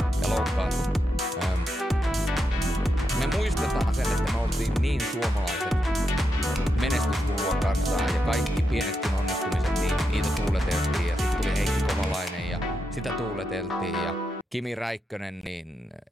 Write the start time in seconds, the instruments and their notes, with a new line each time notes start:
Already playing: wobble bass G1, ambient pad E4 B4
0.00 kick, closed hi-hat
0.13 open hi-hat
0.24 muted trumpet B3, open hi-hat
0.37 wobble bass D2, synth stab G3 B3 E4 F#4, closed hi-hat
0.47 kick, clap, closed hi-hat
0.61 wobble bass E1
0.71 open hi-hat
0.84 wobble bass G1, closed hi-hat
0.95 wobble bass E1, kick, closed hi-hat
1.19 synth stab G3 B3 E4 F#4, open hi-hat
1.32 closed hi-hat
1.42 kick, clap, closed hi-hat
1.56 closed hi-hat
1.66 synth stab G3 B3 E4 F#4, open hi-hat
1.80 muted trumpet G4, closed hi-hat
1.90 wobble bass G1, muted trumpet G4, kick, closed hi-hat
2.03 muted trumpet E4, clap
2.14 open hi-hat
2.27 synth stab G3 B3 E4 F#4, muted trumpet D4, closed hi-hat
2.38 wobble bass E1, muted trumpet D4, kick, clap, closed hi-hat
2.51 synth stab G3 B3 E4 F#4
2.62 open hi-hat
2.75 wobble bass F#1, closed hi-hat
2.86 kick, closed hi-hat
2.98 clap
3.09 wobble bass E1, synth stab G3 B3 E4 F#4, open hi-hat
3.22 closed hi-hat
3.33 kick, clap, closed hi-hat
3.46 wobble bass E1, closed hi-hat
3.57 wobble bass D2, synth stab G3 B3 E4 F#4, muted trumpet G4, open hi-hat
3.70 wobble bass E1, closed hi-hat
3.81 synth stab G3 B3 E4 F#4, kick, closed hi-hat
3.94 wobble bass F#1, open hi-hat
4.05 synth stab G3 B3 E4 F#4, muted trumpet A4, open hi-hat
4.18 muted trumpet A4, closed hi-hat
4.28 kick, clap, closed hi-hat
4.42 wobble bass E1
4.52 open hi-hat
4.65 wobble bass G1, closed hi-hat
4.76 wobble bass D2, ambient pad D4, kick, closed hi-hat
5.00 synth stab F#3 A3 D4 F#4, open hi-hat
5.13 closed hi-hat
5.22 ambient pad A4, kick, clap, closed hi-hat
5.37 closed hi-hat
5.47 synth stab F#3 A3 D4 F#4, ambient pad E5, open hi-hat
5.61 muted trumpet F#4, closed hi-hat
5.71 wobble bass F#1, muted trumpet F#4, kick, closed hi-hat
5.84 muted trumpet E4, clap
5.95 open hi-hat
6.08 synth stab F#3 A3 D4 F#4, closed hi-hat
6.19 wobble bass D2, kick, clap, closed hi-hat
6.32 synth stab F#3 A3 D4 F#4
6.43 muted trumpet B3, open hi-hat
6.56 wobble bass E1, muted trumpet B3, finger snap, closed hi-hat
6.61 ambient pad F#5
6.66 kick, closed hi-hat
6.79 clap
6.90 wobble bass D2, synth stab F#3 A3 D4 F#4, open hi-hat
7.03 closed hi-hat
7.14 kick, clap, closed hi-hat
7.27 closed hi-hat
7.38 synth stab F#3 A3 D4 F#4, open hi-hat
7.51 wobble bass F#1, muted trumpet B3, closed hi-hat
7.62 synth stab F#3 A3 D4 F#4, muted trumpet B3, kick, closed hi-hat
7.75 open hi-hat
7.85 muted trumpet B3, open hi-hat
7.99 wobble bass C2, synth stab F#3 A3 D4 F#4, closed hi-hat
8.09 kick, clap, closed hi-hat
8.22 wobble bass D2
8.33 open hi-hat
8.46 wobble bass F#1, finger snap, closed hi-hat
8.57 wobble bass D2, kick, closed hi-hat
8.81 synth stab F#3 A3 D4 F#4, open hi-hat
8.94 closed hi-hat
9.04 kick, clap, closed hi-hat
9.18 closed hi-hat
9.28 synth stab F#3 A3 D4 F#4, open hi-hat
9.41 muted trumpet F#4, closed hi-hat
9.52 wobble bass F#1, muted trumpet F#4, kick, closed hi-hat
9.65 muted trumpet E4, clap
9.76 open hi-hat
9.89 synth stab F#3 A3 D4 F#4, muted trumpet D4, closed hi-hat
9.99 wobble bass D2, muted trumpet D4, kick, clap, closed hi-hat
10.13 synth stab F#3 A3 D4 F#4
10.24 open hi-hat
10.37 wobble bass E1, finger snap, closed hi-hat
10.47 kick, closed hi-hat
10.60 clap
10.71 wobble bass D2, synth stab F#3 A3 D4 F#4, open hi-hat
10.84 closed hi-hat
10.95 kick, clap, closed hi-hat
11.08 closed hi-hat
11.19 synth stab F#3 A3 D4 F#4, muted trumpet F#4, kick, open hi-hat
11.32 wobble bass F#1, closed hi-hat
11.43 synth stab F#3 A3 D4 F#4, closed hi-hat
11.56 open hi-hat
11.66 wobble bass C2, synth stab F#3 A3 D4 F#4, muted trumpet A4, open hi-hat
11.80 muted trumpet A4, closed hi-hat
11.90 wobble bass D2, clap, closed hi-hat
12.03 finger snap
12.14 open hi-hat
12.27 finger snap, closed hi-hat
12.38 analog synth pad G3 E4 F#4, ambient pad E4, impact
12.62 synth stab G3 B3 E4 F#4
12.85 ambient pad B4
13.09 synth stab G3 B3 E4 F#4
13.70 synth stab G3 B3 E4 F#4
13.94 synth stab G3 B3 E4 F#4